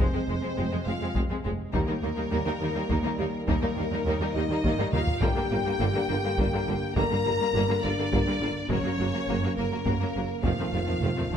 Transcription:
Already playing: C3 G#3
0.00 G#3 C4 C5
0.14 F2 G#3 C4
0.28 F1 F2 G#3 C4
0.43 F2 G#3 C4
0.57 F1 F2 G#3 C4
0.72 F2 G#3 C4
0.86 F1 F2 G#3 C4 F4 F5
1.01 F2 G#3 C4
1.15 F1 F2 G#3 C4, taiko
1.30 F2 G#3 C4
1.45 F1 F2 G#3 C4
1.73 D#2 D#3 G3 A#3 D#4 A#4, taiko
1.87 D#2 D#3 G3 A#3 D#4
2.03 D#2 D#3 G3 A#3 D#4
2.17 D#2 D#3 G3 A#3 D#4
2.31 D#2 D#3 G3 A#3 D#4
2.46 D#2 D#3 G3 A#3 D#4
2.61 D#2 D#3 G3 A#3 D#4
2.75 D#2 D#3 G3 A#3 D#4
2.89 D#2 D#3 G3 A#3 D#4, taiko
3.04 D#2 D#3 G3 A#3 D#4
3.18 D#2 D#3 G3 A#3 D#4
3.46 D#2 D#3 G3 A#3 D#4 A#4, taiko
3.62 D#2 D#3 G3 A#3 D#4
3.76 D#2 D#3 G3 A#3 D#4
3.91 D#2 D#3 G3 A#3 D#4
4.05 D#2 D#3 G3 A#3 D#4
4.20 D#2 D#3 G3 A#3 D#4
4.34 D#2 D#3 G3 A#3 D#4 D#5
4.49 D#2 D#3 G3 A#3 D#4
4.64 D#2 D#3 G3 A#3 D#4, taiko
4.78 D#2 D#3 G3 A#3 D#4, taiko low-mid
4.93 D#2 D#3 G3 A#3 D#4 F4 F5, taiko mid
5.07 taiko low
5.21 G1 G2 D3 G3 A#3 G4 G5, taiko
5.36 G2 D3 G3 A#3
5.51 G1 G2 D3 G3 A#3
5.65 G2 D3 G3 A#3
5.79 G1 G2 D3 G3 A#3
5.94 G2 D3 G3 A#3
6.09 G1 G2 D3 G3 A#3
6.24 G2 D3 G3 A#3
6.38 G1 G2 D3 G3 A#3, taiko
6.53 G2 D3 G3 A#3
6.67 G1 G2 D3 G3 A#3
6.96 G1 G2 D3 G3 A#3 A#4 A#5, taiko
7.10 G2 D3 G3 A#3
7.25 G1 G2 D3 G3 A#3
7.39 G2 D3 G3 A#3
7.54 G1 G2 D3 G3 A#3
7.69 G2 D3 G3 A#3
7.83 G1 G2 D3 G3 A#3 D4 D5
7.98 G2 D3 G3 A#3
8.12 G1 G2 D3 G3 A#3, taiko
8.27 G2 D3 G3 A#3
8.41 G1 G2 D3 G3 A#3
8.69 F#1 F#2 C#3 F#3 A#3 C#4 C#5, taiko
8.84 F#2 F#3 A#3
8.99 F#1 F#2 F#3 A#3
9.13 F#2 F#3 A#3
9.28 F#1 F#2 F#3 A#3
9.43 F#2 F#3 A#3
9.57 F#1 F#2 F#3 A#3 A#4
9.71 F#2 F#3 A#3
9.85 F#1 F#2 F#3 A#3, taiko
10.01 F#2 F#3 A#3
10.15 F#1 F#2 F#3 A#3
10.43 F1 F2 D#3 F3 A3 C4 F4 F5, taiko
10.52 F2
10.59 F2 D#3 F3 A3 C4
10.67 F2
10.73 F1 F2 D#3 F3 A3 C4
10.83 F2 A3 C4
10.88 F2 D#3 F3
10.97 F2
11.01 F1 F2 D#3 F3 A3 C4
11.12 F2
11.17 F2 D#3 F3 A3 C4
11.21 F2
11.27 F1 F2
11.32 F1 F2 D#3 F3 A3 C4

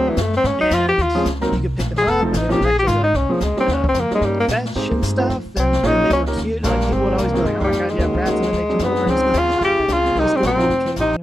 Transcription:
Already playing: D2 F#3 A3 C4 D4 G#4
0.09 E3
0.16 F#2, kick, snare, hi-hat pedal
0.21 A3
0.33 C4, snare
0.44 G#2 C#4, brush sweep, kick, snare
0.53 F2
0.61 C#2 D#4
0.71 F2 F4, kick, snare, hi-hat pedal
0.89 G4
0.98 D#2, brush sweep, kick, snare
1.02 F4
1.15 F3 G#3 C4 C#4 G#4
1.25 C#2, kick, snare, hi-hat pedal
1.34 snare
1.41 F#3 A#3 C4 D#4 A#4, snare
1.43 snare
1.52 C2, brush sweep, kick, snare
1.79 A#1, kick, snare, hi-hat pedal
1.96 G#4, snare
2.06 F1 A4, brush sweep, kick, snare
2.22 F3 A3 C4 D#4 A4
2.33 A1 D#4, kick, snare, hi-hat pedal
2.43 snare
2.49 F3 A#3 C4 C#4 D#4, snare
2.52 G4, snare
2.61 A#1, brush sweep, kick, snare
2.65 G#4
2.79 G4
2.87 G#1 F4, kick, snare, hi-hat pedal
3.04 D#4
3.14 C2 C#4, brush sweep, kick, snare
3.29 F3 A#3 C4 C#4 G#4, muted upright bass stroke
3.40 C#2 G#3, kick, snare, hi-hat pedal
3.57 G3 A#3 C4 C#4 D#4 G4, muted upright bass stroke, snare
3.68 D#2, brush sweep, kick, snare
3.73 C#4
3.84 kick
3.89 C4
3.94 F2, kick, snare, hi-hat pedal
4.00 A#3
4.11 G3 A#3 C#4 D#4 A#4, muted upright bass stroke, snare
4.15 G#3
4.21 G2 G3, brush sweep, kick, snare
4.40 A#3
4.48 A#2, kick, snare, hi-hat pedal
4.65 snare
4.75 G#2 G#3 C4 D#4 G4 C5, brush sweep, kick, snare
4.92 muted upright bass stroke, kick
5.02 G2, kick, snare, hi-hat pedal
5.18 A3 C4 D#4 F4 C5
5.29 F2, brush sweep, kick, snare
5.45 muted upright bass stroke
5.56 C2 C4, kick, snare, hi-hat pedal
5.73 snare
5.83 A#1 A#3 C#4 D#4 F4 G#4 C#5, brush sweep, kick, snare
6.10 C#2 C#4, kick, snare, hi-hat pedal
6.26 A#3 C#4 D#4 G4 A#4, snare
6.37 D#2, brush sweep, kick, snare
6.63 A#1 G2 A#3, kick, snare, hi-hat pedal
6.81 snare
6.91 G#1 G#2 D#3 G#3 C4 G4, brush sweep, kick, snare
7.18 C2 G2 A#3, kick, snare, hi-hat pedal
7.33 D#3 G#3 C4 F4, snare
7.45 D#2 G2 G#3, brush sweep, kick, snare
7.61 D#2 G3, kick
7.72 F2, kick, snare, hi-hat pedal
7.88 D#2 G#3, snare
7.98 D#2 D#3 A#3 C#4 F#4, brush sweep, kick, snare
8.15 muted upright bass stroke, kick
8.25 C#2 D#3 A#3 C#4 F#4, kick, snare, hi-hat pedal
8.42 snare
8.53 D2, brush sweep, kick, snare
8.69 F#3 C4 D4 G#4
8.79 F#2 G#2, kick, snare, hi-hat pedal
8.84 B3
8.96 snare
9.06 C#2 G#2 F3 C4 C#4 G#4, brush sweep, kick, snare
9.33 D#2 C#3, kick, snare, hi-hat pedal
9.39 F4
9.50 snare
9.61 F2 C#3 G4, brush sweep, kick, snare
9.70 C#2
9.79 C2
9.88 C#2 C#3, kick, snare, hi-hat pedal
9.93 F4
10.05 snare
10.15 C2 C3 F#3 C4 D#4 A#4, brush sweep, kick, snare
10.31 G#2, muted upright bass stroke
10.36 C4
10.42 A#1 F#2, kick, snare, hi-hat pedal
10.47 C4
10.59 F3 C4 D#4 F4, snare
10.70 F1, brush sweep, kick, snare
10.86 snare
10.96 A1 C3, kick, snare, hi-hat pedal
11.01 D#4
11.13 snare

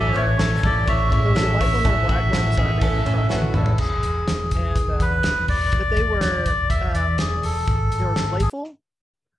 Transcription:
Already playing: A1 A2 E3 A3 C#4 E4 A4 E5
0.13 A1 A2 E3 A3 C#4 E4 C#5, ride
0.38 A1 C#4 E4 A4, snare, ride
0.63 A1 A3 C#4 E4 A4 D5, kick, ride
0.86 A1 E3 A3 C#4 E4 A4 C#5 E5, kick, ride
1.10 A2 A3 C#4 E4 G#4 C#5, kick, ride
1.35 A1 A2 E3 A3 C#4 E4 A4, snare, ride
1.60 A1 A3 C#4 E4 C#5, kick, open hi-hat, ride
1.84 A1 A2 E3 A3 C#4 E4 A4, kick, hi-hat pedal, ride
2.09 A1 A2 E3 A3 C#4 E4 F#4, kick, ride
2.33 A1 C#4 E4 A4, snare, ride
2.57 A1 A3 B3 C#4 E4 G#4, kick, ride
2.81 A1 E3 A3 C#4 E4 A4, kick, ride
3.06 A2 A3 C#4 E4 A4, ride
3.29 A1 A2 E3 A3 C#4 E4 F#4 B4, snare
3.42 high tom
3.53 A1 G#3 A3 C#4 E4 A4, mid tom
3.66 floor tom
3.78 E1 G#4, kick, crash
4.03 E1, closed hi-hat
4.27 E1, snare, closed hi-hat
4.51 E1 G#4, kick, closed hi-hat
4.76 E1, kick, closed hi-hat
5.00 E2 B4, kick, closed hi-hat
5.23 E1, snare, closed hi-hat
5.48 E1 D5, kick, open hi-hat
5.72 E1, kick, closed hi-hat
5.97 E1, kick, closed hi-hat
6.21 E1 D5, snare, closed hi-hat
6.46 E1 D5, kick, closed hi-hat
6.70 E1 E5, kick, closed hi-hat
6.94 E2 D5, closed hi-hat
7.18 E1 G#4, snare, closed hi-hat
7.43 E1 A4, open hi-hat
7.68 G#1, kick, closed hi-hat
7.92 G#1, closed hi-hat
8.16 G#1, snare, closed hi-hat
8.40 G#1 G#4, kick, closed hi-hat

